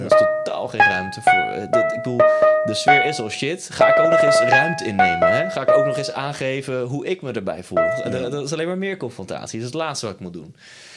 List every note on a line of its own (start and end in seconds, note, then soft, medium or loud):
0.12 0.76 D#5 medium
0.80 1.28 G#5 loud
1.27 1.74 F#5 loud
1.73 2.20 E5 medium
2.20 2.41 D#5 medium
2.42 2.85 D#5 medium
2.88 3.84 F#5 medium
3.81 3.88 E5 medium
3.89 3.96 E5 medium
3.97 4.04 E5 medium
4.05 4.11 E5 medium
4.12 4.19 E5 medium
4.20 4.26 E5 medium
4.27 4.34 E5 medium
4.35 4.42 E5 medium
4.52 4.99 G#5 medium
4.99 5.22 F#5 medium
5.22 5.69 E5 medium
5.68 7.50 D#5 medium
7.77 7.98 E5 medium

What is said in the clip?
Er is totaal geen ruimte voor. Uh, dit, ik bedoel, de sfeer is al shit. Ga ik ook nog eens ruimte innemen? Hè? Ga ik ook nog eens aangeven hoe ik me erbij voel? Ja. Dat, dat, is alleen maar meer confrontatie. Dat is het laatste wat ik moet doen.